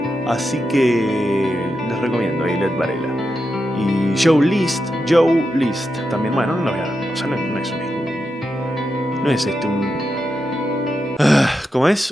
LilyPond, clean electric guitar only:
\new Staff \with { instrumentName = "Clean electric guitar" } { \time 4/4 \key c \major \tempo 4 = 86 <c e b d'>8 b8 e8 d'8 b8 d'8 b8 d'8 | c8 a16 b16 g8 e'8 b8 e'8 b8 e'8 | c8 b8 g8 d'16 e'16 b8 e'8 b8 e'8 | c8 b8 e8 d'8 a16 b16 d'8 b8 d'8 | }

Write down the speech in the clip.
Así que les recomiendo ahí Led Varela. Y Joe List, Joe List, también, bueno, no, o sea, no, es un, no es este un... Ah, ¿Cómo es?